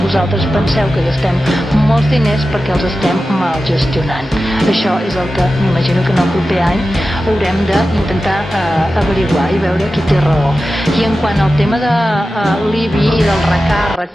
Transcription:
Already playing: picked electric bass G1, distorted electric guitar G2
0.14 high tom
0.38 picked electric bass E2, distorted electric guitar E3, mid tom
0.53 picked electric bass G1, distorted electric guitar G2, floor tom
0.67 picked electric bass C2, distorted electric guitar C3, kick, ride
1.18 ride
1.46 picked electric bass C2, distorted electric guitar C3, snare, ride
1.71 picked electric bass D2, distorted electric guitar D3, kick
1.97 ride
2.25 ride
2.49 picked electric bass C2, distorted electric guitar C3
2.75 picked electric bass G2, distorted electric guitar G3, kick, ride
3.02 picked electric bass C3, distorted electric guitar C4, snare, ride
3.53 picked electric bass C2, distorted electric guitar C3, ride
3.67 picked electric bass C2, distorted electric guitar C3
3.81 kick, ride
4.32 picked electric bass A2, distorted electric guitar A3, kick, ride
4.60 snare, ride
5.10 picked electric bass C2, distorted electric guitar C3, ride
5.38 picked electric bass C2, distorted electric guitar C3, kick, ride
5.89 ride
6.16 picked electric bass E2, distorted electric guitar E3, snare, ride
6.67 picked electric bass G2, distorted electric guitar G3, kick, ride
6.94 picked electric bass E1, distorted electric guitar E2, kick, ride
7.45 ride
7.73 picked electric bass E1, distorted electric guitar E2, snare, ride
7.98 picked electric bass G1, distorted electric guitar G2, kick, snare
8.23 ride
8.51 ride
8.76 picked electric bass E1, distorted electric guitar E2
9.01 picked electric bass B1, distorted electric guitar B2, kick, ride
9.29 picked electric bass E2, distorted electric guitar E3, snare, ride
9.79 picked electric bass E1, distorted electric guitar E2, ride
9.93 picked electric bass E1, distorted electric guitar E2, snare
10.07 picked electric bass D2, distorted electric guitar D3, kick, ride
10.33 picked electric bass D2, distorted electric guitar D3, kick
10.58 picked electric bass A#1, distorted electric guitar A#2, ride
10.85 picked electric bass E1, distorted electric guitar E2, snare, ride
11.12 snare
11.36 picked electric bass D2, distorted electric guitar D3, kick, ride
11.65 distorted electric guitar B2
11.90 distorted electric guitar E3
12.15 distorted electric guitar A#2
12.42 distorted electric guitar E2, snare
12.92 distorted electric guitar D3, mid tom
13.06 distorted electric guitar E2, floor tom
13.19 picked electric bass E1, distorted electric guitar E2, kick, crash
13.69 picked electric bass G1, distorted electric guitar G2, kick, crash

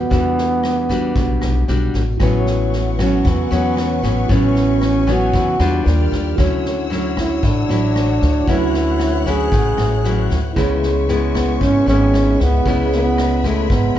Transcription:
Already playing: trombone B3
0.10 upright bass E2, nylon-string guitar E3 G3 D4 F#4, kick, snare
0.38 snare
0.63 cross-stick, snare
0.89 nylon-string guitar G3 D4 F#4, kick, snare
1.15 upright bass B1, nylon-string guitar B2, kick, snare
1.41 upright bass B1, cross-stick, snare
1.67 upright bass B1, nylon-string guitar G3 D4 F#4, snare
1.94 upright bass A1, kick, snare
2.17 upright bass A1, tine electric piano E4 F#4, kick, cross-stick, snare
2.21 nylon-string guitar A2 F#3 B3 C#4, tine electric piano B4 C#5, string section B4 F#5 C#6
2.46 snare
2.73 snare
2.99 nylon-string guitar F#3 B3 C#4, trombone C#4, kick, cross-stick, snare
3.25 upright bass E2, nylon-string guitar E3, kick, snare
3.29 trombone B3
3.51 upright bass E2, nylon-string guitar F#3 B3 C#4, snare
3.77 cross-stick, snare
4.03 upright bass A1, nylon-string guitar F#3 B3 C#4, kick, snare
4.26 upright bass A1, nylon-string guitar A2 F#3 B3, tine electric piano E4 F#4, string section G#5, kick, snare
4.30 nylon-string guitar C#4, trombone C#4, tine electric piano B4 C#5
4.55 snare
4.81 cross-stick, snare
5.07 nylon-string guitar F#3 B3 C#4, kick, snare
5.11 trombone F#4
5.33 upright bass E2, nylon-string guitar E3, kick, snare
5.59 upright bass E2, nylon-string guitar G3 D4 F4, cross-stick, snare
5.84 upright bass D#2, tine electric piano F4 G4 A#4 D5, string section D5 G5 F6, snare
6.12 upright bass D#2, kick, snare
6.34 upright bass D2, nylon-string guitar D3, tine electric piano E4 F#4 A4, string section C#5 F#5 E6, kick, cross-stick, snare
6.39 nylon-string guitar F#3 C#4 E4, tine electric piano C#5
6.65 snare
6.90 nylon-string guitar F#3 C#4 E4, snare
7.17 trombone E4, kick, cross-stick, snare
7.43 upright bass A1, nylon-string guitar A2, trombone D4, kick, snare
7.69 upright bass A1, nylon-string guitar F#3 E4, snare
7.96 cross-stick, snare
8.21 upright bass D2, kick, snare
8.44 upright bass D2, tine electric piano A3 E4 F#4, string section F#6, kick, snare
8.48 nylon-string guitar D3 F#3 C#4 E4, trombone E4, tine electric piano B4
8.74 snare
8.99 cross-stick, snare
9.26 nylon-string guitar F#3 C#4 E4, trombone G#4, kick, snare
9.51 upright bass A1, nylon-string guitar A2, kick, snare
9.78 upright bass A1, cross-stick, snare
10.04 nylon-string guitar F#3 C#4 E4, snare
10.30 upright bass D2, kick, snare
10.53 upright bass C#2, nylon-string guitar C#3 G#3 B3, tine electric piano E4 G#4 B4, string section B4 E5 C#6, kick, cross-stick, snare
10.57 nylon-string guitar E4, tine electric piano C#5
10.83 snare
11.08 nylon-string guitar G#3 B3 E4, snare
11.35 trombone B3, kick, cross-stick, snare
11.61 upright bass G#1, nylon-string guitar G#2, trombone C#4, kick, snare
11.86 upright bass G#1, nylon-string guitar G#3 B3 E4, trombone C#4, snare
12.14 cross-stick, snare
12.39 upright bass C#2, trombone B3, kick, snare
12.62 upright bass C#2, nylon-string guitar C#3 G#3, tine electric piano E4 G#4 B4, string section B5, kick
12.66 nylon-string guitar B3 E4, tine electric piano C#5, snare
12.92 trombone B3, snare
13.18 cross-stick, snare
13.44 nylon-string guitar G#3 B3 E4, trombone A3, kick, snare
13.70 upright bass G#1, nylon-string guitar G#2, trombone B3, kick, snare
13.95 upright bass G#1

